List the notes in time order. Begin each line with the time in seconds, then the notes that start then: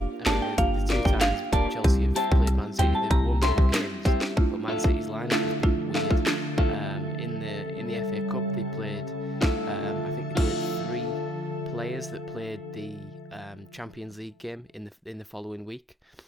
0.26 G1 A#3 D4 F4 G4 A#4 D5 A5, snare, clap, closed hi-hat
0.42 G5
0.58 G1 A#3 D4 F4 G4 F5, kick, closed hi-hat
0.89 F4 A#4 D5, snare, closed hi-hat
1.05 G1 A#3 D4 F4 G4 G5, kick
1.21 F5, cross-stick, snare, clap, closed hi-hat
1.52 F1 A#3 D4 F4 G4 A#4 D5 A5, kick, closed hi-hat
1.68 muted clean electric guitar stroke
1.84 C2 G3 C4 E4 G4, kick, closed hi-hat
2.16 G4 C5 E5 A5, closed hi-hat
2.31 C2 G3 C4 E4 G4, kick
2.47 cross-stick, closed hi-hat
2.79 D2 G3 C4 E4 G4 C5 E5 G5, closed hi-hat
2.95 A5
3.10 C2 G3 C4 E4 G4 A#5, kick, closed hi-hat
3.42 G4 C5 E5 C6, snare, closed hi-hat
3.58 C2 G3 C4 E4 G4, kick
3.74 cross-stick, snare, clap, closed hi-hat
4.05 G3 C4 E4 G4 C5 E5, kick, closed hi-hat
4.21 muted clean electric guitar stroke, snare
4.37 D3 F3 A3 D4 E4 F4 A4 E5, kick
4.68 F4 A4 E5
4.84 A3 D4 E4 F4, kick
5.31 A3 D4 E4 F4 A4 E5, snare, clap
5.63 A3 D4 E4 F4, kick
5.95 F4 A4 E5, snare
6.11 A3 D4 E4 F4, kick
6.26 cross-stick, snare, clap
6.58 A3 D4 E4 F4 A4 E5, kick
6.74 muted clean electric guitar stroke
6.90 C#3 G3
9.41 D3 F3 A3 D4 E4 F4 A4 E5, kick, snare
9.46 E5
10.35 A3 D4 E4 F4 A4, kick, crash
10.40 E5